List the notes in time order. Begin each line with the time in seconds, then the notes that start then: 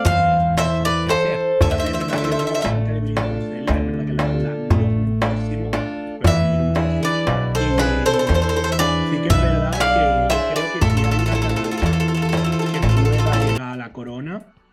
Already playing: C4 A4 C5
0.05 E2 E3 C5 F5, darbuka dum
0.57 E4 A4 C5 E5, darbuka tek
0.85 B4 D5
1.08 E4 A4 C5, darbuka tek
1.61 D2 D3 A4 E5, darbuka dum
1.70 C5 E5
1.78 C5 E5
1.86 C5 E5
1.93 C5 E5
2.00 C5 E5
2.08 C5 E5
2.13 D4 F4 A4 C5, darbuka tek
2.18 E5
2.24 C5 E5
2.31 C5 E5
2.39 C5 E5
2.47 C5 E5
2.54 C5 E5
2.61 A3 C5 E5, darbuka tek
2.65 A1
3.16 D4 F4 A4, darbuka tek
3.67 D2 D3, darbuka tek
3.94 darbuka tek
4.19 D4 F4 A4, darbuka tek
4.70 A1 A3, darbuka dum
5.22 D4 F4 A4, darbuka tek
5.73 D4 F4 A4, darbuka tek
6.24 E2 E3 B4 E5, darbuka dum
6.75 D4 E4 G#4, darbuka tek
7.03 B4 D5
7.27 B1 B2, darbuka tek
7.55 A4 C5
7.78 D4 E4 G#4 B4, darbuka tek
8.06 A4 C5
8.13 A4 C5
8.19 A4 C5
8.27 E2 E3 A4 C5, darbuka tek
8.34 A4 C5
8.42 A4 C5
8.49 A4 C5
8.54 A4 C5, darbuka tek
8.64 A4 C5
8.72 C5 E5
8.79 D4 E4 G#4 B4 D5, darbuka tek
9.30 B1 B2 B4 E5, darbuka dum
9.73 E5 G#5
9.80 D4 E4 G#4 D5 F5, darbuka tek
10.30 D4 E4 G#4 C5 E5, darbuka tek
10.56 B4 D5
10.81 A1 A3 E4 A4, darbuka dum
10.90 F4 A4
10.97 F4 A4
11.04 F4 A4, darbuka tek
11.11 F4 A4
11.19 F4 A4
11.26 F4 A4
11.32 E4 F4 A4 C5, darbuka tek
11.42 F4 A4
11.49 F4 A4
11.56 F4 A4, darbuka tek
11.64 F4 A4
11.71 F4 A4
11.77 F4 A4
11.82 E2 E3 A4, darbuka tek
11.86 F4
11.93 F4 A4
12.00 F4 A4
12.08 F4 A4
12.14 F4 A4
12.22 F4 A4
12.29 E4 F4 A4
12.33 A4 C5, darbuka tek
12.37 F4 A4
12.44 F4 A4
12.52 F4 A4
12.59 F4 A4
12.66 F4 A4
12.74 F4 A4
12.82 A1 A3 F4 A4, darbuka tek
12.89 F4 A4
12.97 F4 A4
13.05 F4 A4, darbuka tek
13.12 F4 A4
13.18 F4 A4
13.26 F4 A4
13.32 E4 F4 A4 C5, darbuka tek
13.40 F4 A4
13.47 F4 A4